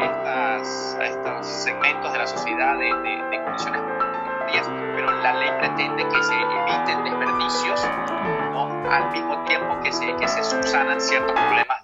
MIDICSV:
0, 0, Header, 1, 2, 480
1, 0, Start_track
1, 0, Key_signature, 0, "major"
1, 0, Tempo, 618557
1, 12, Time_signature, 2, 2, 24, 8
1, 972, Tempo, 561798
1, 1452, Tempo, 542005
1, 4815, Key_signature, 0, "minor"
1, 5292, Tempo, 559701
1, 6732, Tempo, 585938
1, 7692, Tempo, 619195
1, 8652, Tempo, 566038
1, 9833, End_track
2, 0, Start_track
2, 0, Title_t, "Grand piano"
2, 0, Program_c, 0, 0
2, 0, Control_c, 0, 64, 127
2, 10, Note_on_c, 0, 36, 64
2, 14, Note_on_c, 0, 76, 77
2, 26, Control_c, 0, 64, 0
2, 140, Note_on_c, 0, 67, 46
2, 166, Control_c, 0, 64, 127
2, 211, Note_off_c, 0, 76, 0
2, 262, Note_on_c, 0, 60, 44
2, 264, Note_on_c, 0, 72, 48
2, 335, Note_off_c, 0, 67, 0
2, 385, Note_on_c, 0, 67, 45
2, 455, Note_off_c, 0, 60, 0
2, 456, Note_off_c, 0, 72, 0
2, 502, Note_on_c, 0, 72, 47
2, 576, Note_off_c, 0, 67, 0
2, 625, Note_on_c, 0, 67, 42
2, 695, Note_off_c, 0, 72, 0
2, 740, Note_on_c, 0, 72, 46
2, 815, Note_off_c, 0, 67, 0
2, 856, Note_on_c, 0, 67, 42
2, 927, Note_off_c, 0, 72, 0
2, 943, Note_off_c, 0, 36, 0
2, 967, Note_on_c, 0, 36, 62
2, 970, Note_off_c, 0, 67, 0
2, 989, Control_c, 0, 64, 0
2, 1089, Note_on_c, 0, 43, 46
2, 1130, Control_c, 0, 64, 127
2, 1212, Note_on_c, 0, 67, 48
2, 1283, Note_off_c, 0, 43, 0
2, 1327, Note_on_c, 0, 72, 51
2, 1404, Note_off_c, 0, 67, 0
2, 1450, Note_on_c, 0, 88, 75
2, 1524, Note_off_c, 0, 72, 0
2, 1571, Note_on_c, 0, 79, 53
2, 1649, Note_off_c, 0, 88, 0
2, 1702, Note_on_c, 0, 72, 51
2, 1770, Note_off_c, 0, 79, 0
2, 1820, Note_on_c, 0, 76, 52
2, 1896, Note_off_c, 0, 72, 0
2, 1910, Note_off_c, 0, 36, 0
2, 1935, Note_on_c, 0, 40, 69
2, 1943, Note_off_c, 0, 76, 0
2, 1960, Control_c, 0, 64, 0
2, 2060, Note_on_c, 0, 52, 52
2, 2126, Control_c, 0, 64, 127
2, 2182, Note_on_c, 0, 67, 55
2, 2258, Note_off_c, 0, 52, 0
2, 2310, Note_on_c, 0, 72, 53
2, 2379, Note_off_c, 0, 67, 0
2, 2426, Note_on_c, 0, 88, 78
2, 2502, Note_off_c, 0, 72, 0
2, 2552, Note_on_c, 0, 79, 57
2, 2620, Note_off_c, 0, 88, 0
2, 2676, Note_on_c, 0, 72, 58
2, 2743, Note_off_c, 0, 79, 0
2, 2796, Note_on_c, 0, 76, 55
2, 2865, Note_off_c, 0, 72, 0
2, 2877, Note_off_c, 0, 40, 0
2, 2913, Note_off_c, 0, 76, 0
2, 2917, Note_on_c, 0, 33, 71
2, 2927, Control_c, 0, 64, 0
2, 3031, Note_on_c, 0, 40, 54
2, 3090, Control_c, 0, 64, 127
2, 3155, Note_on_c, 0, 69, 57
2, 3221, Note_off_c, 0, 40, 0
2, 3280, Note_on_c, 0, 72, 54
2, 3342, Note_off_c, 0, 69, 0
2, 3390, Note_on_c, 0, 88, 81
2, 3464, Note_off_c, 0, 72, 0
2, 3509, Note_on_c, 0, 81, 64
2, 3579, Note_off_c, 0, 88, 0
2, 3624, Note_on_c, 0, 72, 63
2, 3698, Note_off_c, 0, 81, 0
2, 3751, Note_on_c, 0, 76, 60
2, 3816, Note_off_c, 0, 72, 0
2, 3839, Note_off_c, 0, 33, 0
2, 3863, Note_on_c, 0, 36, 77
2, 3867, Note_off_c, 0, 76, 0
2, 3879, Control_c, 0, 64, 0
2, 3982, Note_on_c, 0, 48, 57
2, 4014, Control_c, 0, 64, 127
2, 4108, Note_on_c, 0, 69, 62
2, 4174, Note_off_c, 0, 48, 0
2, 4218, Note_on_c, 0, 72, 66
2, 4296, Note_off_c, 0, 69, 0
2, 4342, Note_on_c, 0, 88, 94
2, 4409, Note_off_c, 0, 72, 0
2, 4463, Note_on_c, 0, 81, 65
2, 4530, Note_off_c, 0, 88, 0
2, 4572, Note_on_c, 0, 72, 69
2, 4650, Note_off_c, 0, 81, 0
2, 4699, Note_on_c, 0, 76, 68
2, 4765, Note_off_c, 0, 72, 0
2, 4786, Note_off_c, 0, 36, 0
2, 4817, Note_off_c, 0, 76, 0
2, 4820, Note_on_c, 0, 38, 85
2, 4831, Control_c, 0, 64, 0
2, 4940, Note_on_c, 0, 45, 64
2, 4979, Control_c, 0, 64, 127
2, 5061, Note_on_c, 0, 69, 64
2, 5128, Note_off_c, 0, 45, 0
2, 5168, Note_on_c, 0, 71, 67
2, 5248, Note_off_c, 0, 69, 0
2, 5290, Note_on_c, 0, 89, 98
2, 5359, Note_off_c, 0, 71, 0
2, 5409, Note_on_c, 0, 81, 70
2, 5477, Note_off_c, 0, 89, 0
2, 5525, Note_on_c, 0, 71, 73
2, 5596, Note_off_c, 0, 81, 0
2, 5644, Note_on_c, 0, 77, 68
2, 5715, Note_off_c, 0, 71, 0
2, 5737, Note_off_c, 0, 38, 0
2, 5759, Note_on_c, 0, 40, 90
2, 5763, Note_off_c, 0, 77, 0
2, 5778, Control_c, 0, 64, 0
2, 5884, Note_on_c, 0, 47, 62
2, 5927, Control_c, 0, 64, 127
2, 6002, Note_on_c, 0, 68, 67
2, 6078, Note_off_c, 0, 47, 0
2, 6122, Note_on_c, 0, 71, 68
2, 6198, Note_off_c, 0, 68, 0
2, 6247, Note_on_c, 0, 86, 100
2, 6318, Note_off_c, 0, 71, 0
2, 6371, Note_on_c, 0, 80, 72
2, 6441, Note_off_c, 0, 86, 0
2, 6489, Note_on_c, 0, 71, 66
2, 6563, Note_off_c, 0, 80, 0
2, 6614, Note_on_c, 0, 74, 68
2, 6683, Note_off_c, 0, 71, 0
2, 6701, Note_off_c, 0, 40, 0
2, 6733, Note_off_c, 0, 74, 0
2, 6734, Note_on_c, 0, 33, 86
2, 6746, Control_c, 0, 64, 0
2, 6851, Note_on_c, 0, 40, 59
2, 6892, Control_c, 0, 64, 127
2, 6956, Note_on_c, 0, 64, 66
2, 7038, Note_off_c, 0, 40, 0
2, 7077, Note_on_c, 0, 69, 86
2, 7150, Note_off_c, 0, 64, 0
2, 7190, Note_off_c, 0, 33, 0
2, 7193, Note_on_c, 0, 38, 76
2, 7199, Note_off_c, 0, 69, 0
2, 7218, Control_c, 0, 64, 0
2, 7319, Note_on_c, 0, 50, 53
2, 7362, Control_c, 0, 64, 127
2, 7443, Note_on_c, 0, 65, 56
2, 7515, Note_off_c, 0, 50, 0
2, 7565, Note_on_c, 0, 71, 75
2, 7641, Note_off_c, 0, 65, 0
2, 7672, Note_off_c, 0, 38, 0
2, 7687, Note_on_c, 0, 40, 72
2, 7691, Note_off_c, 0, 71, 0
2, 7706, Control_c, 0, 64, 0
2, 7811, Note_on_c, 0, 52, 51
2, 7843, Control_c, 0, 64, 127
2, 7931, Note_on_c, 0, 64, 52
2, 8004, Note_off_c, 0, 52, 0
2, 8051, Note_on_c, 0, 72, 68
2, 8124, Note_off_c, 0, 64, 0
2, 8153, Note_off_c, 0, 40, 0
2, 8165, Note_on_c, 0, 40, 64
2, 8172, Note_off_c, 0, 72, 0
2, 8187, Control_c, 0, 64, 0
2, 8284, Note_on_c, 0, 47, 49
2, 8314, Control_c, 0, 64, 127
2, 8412, Note_on_c, 0, 64, 54
2, 8482, Note_off_c, 0, 47, 0
2, 8528, Note_on_c, 0, 71, 71
2, 8604, Note_off_c, 0, 64, 0
2, 8633, Note_off_c, 0, 40, 0
2, 8643, Note_on_c, 0, 33, 84
2, 8644, Note_on_c, 0, 76, 93
2, 8648, Note_off_c, 0, 71, 0
2, 8667, Control_c, 0, 64, 0
2, 8762, Note_on_c, 0, 69, 69
2, 8793, Control_c, 0, 64, 127
2, 8847, Note_off_c, 0, 76, 0
2, 8884, Note_on_c, 0, 60, 65
2, 8885, Note_on_c, 0, 72, 67
2, 8968, Note_off_c, 0, 69, 0
2, 9007, Note_on_c, 0, 69, 68
2, 9088, Note_off_c, 0, 60, 0
2, 9088, Note_off_c, 0, 72, 0
2, 9129, Note_on_c, 0, 72, 79
2, 9208, Note_off_c, 0, 69, 0
2, 9252, Note_on_c, 0, 69, 75
2, 9327, Note_off_c, 0, 72, 0
2, 9371, Note_on_c, 0, 72, 75
2, 9447, Note_off_c, 0, 69, 0
2, 9490, Note_on_c, 0, 69, 75
2, 9565, Note_off_c, 0, 72, 0
2, 9584, Note_off_c, 0, 33, 0
2, 9604, Note_on_c, 0, 35, 99
2, 9605, Note_on_c, 0, 80, 126
2, 9613, Note_off_c, 0, 69, 0
2, 9633, Control_c, 0, 64, 0
2, 9728, Note_on_c, 0, 68, 83
2, 9793, Control_c, 0, 64, 127
2, 9798, Note_off_c, 0, 80, 0
2, 9833, Note_off_c, 0, 35, 0
2, 9833, Note_off_c, 0, 68, 0
2, 9833, End_track
0, 0, End_of_file